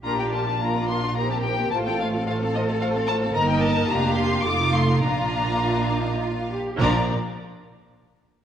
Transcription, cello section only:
\new Staff \with { instrumentName = "Cello section" } { \time 3/4 \key bes \major \tempo 4 = 106 g'4 f'4 g'4 | f'4 a'2 | bes'4 g'4 f'4 | f'4 f'16 d'16 ees'8 f'8 g'8 |
bes,8 r2 r8 | }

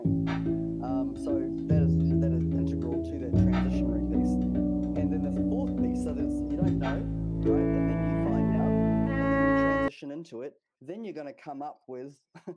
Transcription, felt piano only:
\new Staff \with { instrumentName = "Felt piano" } { \time 4/4 \key a \major \tempo 4 = 73 a,,8 e'8 cis'8 e'8 e,8 e'8 cis'8 e'8 | b,,8 d'8 b8 d'8 fis,8 d'8 b8 d'8 | a,,4 <cis' e' a'>2. | }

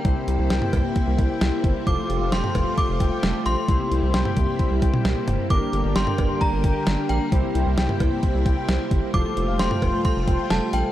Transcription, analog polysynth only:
\new Staff \with { instrumentName = "Analog polysynth" } { \time 4/4 \key c \mixolydian \tempo 4 = 132 <e' g' c''>1 | <f' a' c''>1 | <e' g' c''>1 | <d' g' bes'>1 |
<e' g' c''>1 | <f' a' c''>1 | }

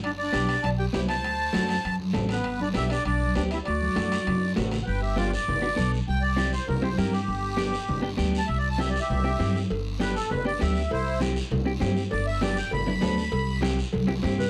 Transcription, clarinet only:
\new Staff \with { instrumentName = "Clarinet" } { \time 4/4 \key g \major \tempo 4 = 199 d'8 d'4. d''8 g'8 g'8 c''8~ | c''2~ c''8 r4 b8~ | b8 d'8 g'8 d'8 d'4 d'8 e'8 | fis'2. r4 |
r1 | r1 | r1 | r1 |
r1 | r1 | r1 | r2. r8 b'8 | }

